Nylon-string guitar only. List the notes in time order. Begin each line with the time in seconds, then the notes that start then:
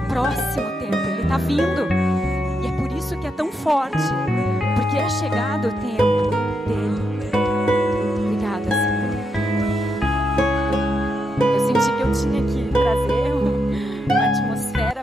Already playing: A#4
0.24 G5
0.31 G#5
0.38 G5
0.58 D#5
0.92 D#5
1.58 C#5
4.99 D#5
5.32 D#5
5.99 B4
6.32 A#4
7.34 B4
7.68 B4
8.71 G#5
10.38 C#5
10.72 C#5
11.41 B4
11.75 A#4
12.75 B4
13.09 B4
14.10 G#5
14.78 F#5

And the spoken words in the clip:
próximo o tempo, Ele está vindo. E é por isso que é tão forte, porque é chegado o tempo dele. Obrigada, Senhor. Eu senti que eu tinha que trazer uma atmosfera